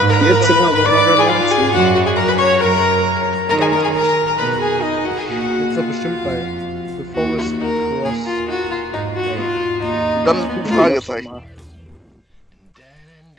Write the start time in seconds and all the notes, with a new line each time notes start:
Already playing: B4
0.00 G#2
0.09 A#4 A#5
0.19 B4 B5
0.31 A#4 A#5
0.41 B4 B5
0.75 B4 B5
0.86 G#2 D5 D6
1.18 G#4 G#5
1.29 F4 F5
1.51 G#4 G#5
1.72 F#2 F#4 F#5
1.94 F#4 F#5
2.06 G#4 G#5
2.16 A#4 A#5
2.28 B4 B5
2.38 C#5 C#6
2.60 F#2 A#4 A#5
3.49 D#3 A#4 A#5
3.60 G#4 G#5
3.72 A#4 A#5
3.83 G#4 G#5
3.94 A#4 A#5
4.27 A#4 A#5
4.37 B2 B4 B5
4.59 G#4 G#5
4.82 D#4 D#5
5.04 F#4 F#5
5.16 G#4 G#5
5.28 A#2 F#4 F#5
5.75 F4 F5
6.21 F2
7.14 D#2 F#4
7.37 F#4
7.60 D#4 A#4 F#5
8.03 A#2 G#4
8.26 F4
8.48 D#4 F#4 F#5
8.71 F4
8.92 G#2 D#4
9.16 F#4
9.37 B3 F4 D#5
9.82 D#2 D#4
10.26 B3 C#4 D#5
10.49 B3
10.70 A#2 F4